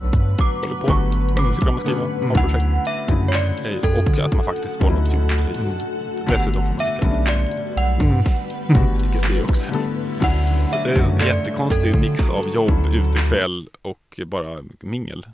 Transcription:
0.00 0.11 B1 medium
0.00 2.35 G2 medium
0.00 0.86 D3 loud
0.00 0.38 F#3 medium
0.00 0.87 G3 medium
0.00 0.88 A3 medium
0.00 0.89 B3 medium
0.00 1.85 B3 medium
0.00 0.90 F#4 loud
0.00 2.32 B4 medium
0.00 0.37 F#5 medium
0.00 2.32 B5 medium
0.00 0.44 E6 loud
0.13 0.35 G2 loud
0.13 kick loud
0.13 closed hi-hat medium
0.38 0.87 F#3 medium
0.38 2.33 F#5 medium
0.38 0.90 D6 medium
0.38 kick loud
0.38 closed hi-hat medium
0.63 cross-stick medium
0.63 closed hi-hat medium
0.86 1.52 G1 loud
0.86 1.62 D3 medium
0.86 2.95 F#3 medium
0.86 1.63 G3 medium
0.86 1.63 A3 medium
0.86 1.63 B3 medium
0.86 1.64 F#4 medium
0.86 1.04 C#6 medium
0.86 kick loud
1.12 closed hi-hat medium
1.29 closed hi-hat medium
1.37 2.08 D6 medium
1.37 cross-stick medium
1.45 closed hi-hat soft
1.61 kick medium
1.61 closed hi-hat medium
1.84 2.23 D3 medium
1.84 2.23 G3 medium
1.84 2.24 A3 medium
1.84 2.45 B3 medium
1.84 2.24 B3 medium
1.84 2.25 C#4 medium
1.84 open hi-hat medium
2.34 2.78 D2 loud
2.34 2.91 D3 medium
2.34 2.91 F#3 medium
2.34 2.92 A3 medium
2.34 2.92 C#4 medium
2.34 2.93 E4 loud
2.34 6.25 F#4 medium
2.34 6.25 A4 medium
2.34 6.25 F#5 medium
2.34 2.87 F#5 loud
2.34 kick loud
2.34 closed hi-hat medium
2.60 closed hi-hat medium
2.85 3.01 E5 loud
2.85 closed hi-hat medium
3.07 3.52 F#2 medium
3.07 4.41 C#3 medium
3.07 4.40 D3 medium
3.07 4.40 F#3 medium
3.07 4.41 A3 medium
3.07 4.42 E4 medium
3.07 kick medium
3.07 closed hi-hat medium
3.28 3.35 C#5 medium
3.33 3.49 D5 loud
3.33 clap loud
3.33 closed hi-hat medium
3.58 closed hi-hat medium
3.83 4.05 F#2 loud
3.83 5.76 A4 medium
3.83 kick medium
3.83 closed hi-hat medium
4.06 4.28 D3 loud
4.06 kick loud
4.06 closed hi-hat medium
4.32 kick loud
4.32 closed hi-hat medium
4.56 closed hi-hat medium
4.79 5.46 D2 medium
4.79 5.93 D3 medium
4.79 5.94 F#3 medium
4.79 5.94 A3 medium
4.79 5.95 C#4 medium
4.79 4.89 D#4 medium
4.79 kick loud
4.90 5.98 E4 medium
5.05 closed hi-hat medium
5.30 clap medium
5.30 closed hi-hat medium
5.54 closed hi-hat medium
5.80 closed hi-hat medium
6.26 6.72 G1 loud
6.26 6.84 D3 loud
6.26 6.85 G3 medium
6.26 10.18 G3 medium
6.26 6.85 A3 loud
6.26 6.85 B3 medium
6.26 8.23 F#4 medium
6.26 6.86 F#4 loud
6.26 10.18 B4 medium
6.26 6.44 F#5 loud
6.26 kick loud
6.26 closed hi-hat medium
6.54 closed hi-hat medium
6.79 7.30 E5 loud
6.79 closed hi-hat medium
7.01 7.45 B1 medium
7.01 8.33 D3 medium
7.01 8.34 G3 medium
7.01 8.34 A3 medium
7.01 8.35 B3 medium
7.01 7.10 C#4 medium
7.01 kick medium
7.01 closed hi-hat medium
7.11 8.38 D4 medium
7.27 7.78 D5 medium
7.27 clap loud
7.27 closed hi-hat medium
7.51 closed hi-hat medium
7.76 7.98 B1 medium
7.76 9.70 F#5 medium
7.76 closed hi-hat medium
8.00 8.22 G2 loud
8.00 kick loud
8.00 closed hi-hat medium
8.26 10.21 E4 medium
8.26 kick loud
8.26 closed hi-hat medium
8.50 closed hi-hat medium
8.73 9.39 G1 loud
8.73 9.49 D3 medium
8.73 9.49 G3 medium
8.73 9.50 A3 medium
8.73 9.50 B3 medium
8.73 9.51 F#4 medium
8.73 kick loud
8.99 closed hi-hat medium
9.24 clap medium
9.24 closed hi-hat medium
9.48 kick medium
9.48 closed hi-hat medium
9.71 10.10 D3 medium
9.71 10.10 G3 medium
9.71 10.11 A3 medium
9.71 10.11 B3 medium
9.71 10.11 A4 medium
9.71 closed hi-hat medium
10.20 10.65 D2 loud
10.20 10.77 D3 loud
10.20 13.44 D3 medium
10.20 10.78 F#3 medium
10.20 13.44 F#3 medium
10.20 10.78 A3 medium
10.20 10.79 C#4 medium
10.20 10.79 E4 loud
10.20 12.17 F#4 medium
10.20 13.44 A4 medium
10.20 10.74 F#5 loud
10.20 kick loud
10.20 closed hi-hat medium
10.47 closed hi-hat medium
10.71 12.18 F#3 medium
10.71 10.87 E5 loud
10.71 closed hi-hat medium
10.94 11.39 F#2 medium
10.94 12.28 C#3 medium
10.94 12.27 D3 medium
10.94 12.27 F#3 medium
10.94 12.28 A3 medium
10.94 kick medium
10.94 closed hi-hat medium
10.98 12.29 F#4 medium
11.20 13.44 A3 medium
11.20 11.36 D5 loud
11.20 clap loud
11.20 closed hi-hat medium
11.45 closed hi-hat medium
11.70 11.92 F#2 loud
11.70 13.44 A4 medium
11.70 kick medium
11.70 closed hi-hat medium
11.93 12.15 D3 loud
11.93 kick loud
11.93 closed hi-hat medium
12.19 12.68 F#3 medium
12.19 13.44 C#4 medium
12.19 kick loud
12.19 closed hi-hat medium
12.43 closed hi-hat medium
12.66 13.33 D2 loud
12.66 13.44 D3 medium
12.66 13.44 F#3 medium
12.66 13.44 A3 medium
12.66 13.44 C#4 medium
12.66 13.44 E4 medium
12.66 kick loud
12.93 closed hi-hat medium
13.17 clap loud
13.17 closed hi-hat medium

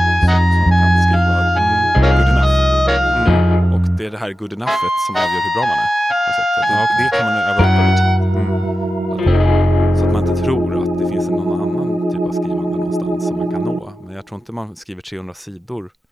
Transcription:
0.00 0.18 F2 loud
0.00 3.23 F3 medium
0.00 3.23 D#4 medium
0.00 3.23 G#4 medium
0.00 0.24 G#5 loud
0.23 0.62 F2 loud
0.28 0.37 D#5 medium
0.28 0.36 F#5 medium
0.28 0.67 A#5 loud
0.66 1.92 F2 medium
0.72 1.17 G#5 loud
1.16 1.61 F5 loud
1.59 1.98 G#5 loud
1.95 3.23 C2 loud
1.95 2.22 F3 medium
1.95 2.22 C4 medium
1.95 2.21 D#4 medium
1.95 2.21 G#4 medium
2.03 2.10 A#4 medium
2.03 2.10 C#5 medium
2.03 2.46 F5 loud
2.45 2.84 D#5 loud
2.88 2.96 A#4 medium
2.88 2.95 C#5 medium
2.88 3.28 F5 loud
3.26 3.95 F2 loud
3.26 3.53 F3 medium
3.26 3.53 C4 medium
3.26 3.54 D#4 medium
3.26 3.71 E4 medium
3.26 3.71 F#4 medium
3.26 3.54 G#4 medium
3.26 3.71 A4 medium
4.67 4.75 E5 medium
4.67 4.75 G#5 medium
4.67 5.11 C6 loud
5.16 5.24 D#5 medium
5.16 5.23 F#5 medium
5.16 5.65 A#5 loud
5.64 6.13 G#5 loud
6.12 6.65 F5 loud
6.63 7.10 G#5 loud
7.12 7.20 A#4 medium
7.12 7.21 C#5 medium
7.12 7.66 F5 loud
7.57 9.22 F#2 loud
7.57 9.24 F#3 medium
7.57 7.92 C#4 medium
7.57 9.24 E4 medium
7.57 7.92 E4 medium
7.57 9.24 A#4 medium
7.57 7.92 A#4 medium
7.61 7.93 F#3 medium
7.61 8.14 F#5 loud
9.19 13.75 F3 medium
9.26 13.78 F1 medium
9.26 13.78 F3 medium
9.26 13.84 C4 medium
9.26 13.79 D#4 medium
9.26 13.78 G#4 medium
9.34 13.90 D#4 medium
9.40 13.97 G#4 medium

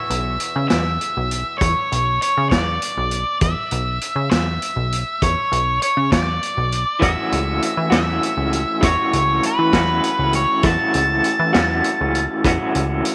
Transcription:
0.00 6.65 E2 medium
0.00 4.82 B2 medium
0.00 6.03 E3 medium
0.00 0.67 E5 medium
0.10 0.38 B1 medium
0.10 closed hi-hat medium
0.40 closed hi-hat medium
0.56 0.69 C#3 medium
0.68 0.98 E2 loud
0.68 1.56 E5 medium
0.68 snare medium
0.68 closed hi-hat medium
1.01 closed hi-hat soft
1.17 1.44 B1 medium
1.31 closed hi-hat medium
1.58 1.75 E2 medium
1.58 2.22 C#5 medium
1.58 kick loud
1.58 closed hi-hat medium
1.92 2.19 B1 medium
1.92 closed hi-hat medium
2.22 2.49 C#5 medium
2.22 closed hi-hat medium
2.38 2.51 C#3 loud
2.50 2.79 E2 medium
2.50 3.37 D5 medium
2.50 kick medium
2.50 snare medium
2.50 closed hi-hat medium
2.82 closed hi-hat medium
2.97 3.24 B1 medium
3.11 closed hi-hat medium
3.41 3.55 E2 medium
3.41 4.30 E5 medium
3.41 kick loud
3.41 closed hi-hat medium
3.71 3.99 B1 medium
3.71 closed hi-hat medium
4.01 closed hi-hat medium
4.16 4.30 C#3 loud
4.31 4.59 E2 medium
4.31 5.23 E5 medium
4.31 snare medium
4.31 closed hi-hat medium
4.62 closed hi-hat medium
4.76 5.04 B1 medium
4.92 closed hi-hat medium
5.22 5.36 E2 medium
5.22 5.79 C#5 medium
5.22 kick loud
5.22 closed hi-hat medium
5.52 5.79 B1 medium
5.52 closed hi-hat medium
5.82 6.12 C#5 medium
5.82 closed hi-hat medium
5.97 6.11 C#3 loud
6.12 6.39 E2 medium
6.12 7.02 D5 medium
6.12 kick medium
6.12 snare medium
6.12 closed hi-hat medium
6.43 closed hi-hat medium
6.57 6.85 B1 medium
6.72 closed hi-hat medium
7.00 7.16 E2 medium
7.00 7.90 E3 medium
7.00 7.92 A3 medium
7.00 7.91 C#4 medium
7.00 7.90 F#4 medium
7.00 7.92 E5 medium
7.00 kick loud
7.00 closed hi-hat medium
7.32 7.60 C#2 medium
7.32 closed hi-hat medium
7.62 closed hi-hat medium
7.77 7.91 E3 medium
7.90 8.20 E2 medium
7.90 8.80 E3 medium
7.90 8.82 A3 medium
7.90 8.83 C#4 medium
7.90 8.84 F#4 medium
7.90 8.86 E5 medium
7.90 snare loud
7.90 closed hi-hat medium
8.23 closed hi-hat medium
8.37 8.65 C#2 medium
8.53 closed hi-hat medium
8.81 8.97 E2 medium
8.81 9.71 E3 medium
8.81 9.74 A3 medium
8.81 9.73 C#4 loud
8.81 9.72 F#4 medium
8.81 9.46 C#5 medium
8.81 kick loud
8.81 closed hi-hat medium
9.13 9.41 C#2 medium
9.13 closed hi-hat medium
9.43 10.35 B4 medium
9.43 closed hi-hat medium
9.59 9.72 E3 loud
9.73 10.01 E2 medium
9.73 10.63 E3 medium
9.73 10.65 A3 medium
9.73 10.65 C#4 medium
9.73 10.66 F#4 medium
9.73 kick medium
9.73 snare medium
9.73 closed hi-hat medium
10.04 closed hi-hat medium
10.19 10.46 C#2 medium
10.33 10.65 C#5 medium
10.33 closed hi-hat medium
10.63 10.77 E2 medium
10.63 11.52 E3 medium
10.63 11.55 A3 medium
10.63 11.54 C#4 medium
10.63 11.53 F#4 medium
10.63 13.14 A5 medium
10.63 kick loud
10.63 closed hi-hat medium
10.94 11.22 C#2 medium
10.94 closed hi-hat medium
11.24 closed hi-hat medium
11.39 11.53 E3 medium
11.53 11.82 E2 loud
11.53 12.43 E3 medium
11.53 12.43 A3 medium
11.53 12.43 C#4 medium
11.53 12.42 F#4 medium
11.53 snare medium
11.53 closed hi-hat medium
11.84 closed hi-hat medium
12.01 12.27 C#2 medium
12.15 closed hi-hat soft
12.44 12.58 E2 medium
12.44 13.14 E3 medium
12.44 13.14 A3 medium
12.44 13.14 C#4 medium
12.44 13.14 F#4 loud
12.44 kick loud
12.44 closed hi-hat medium
12.75 13.02 C#2 medium
12.75 closed hi-hat medium
13.05 closed hi-hat medium

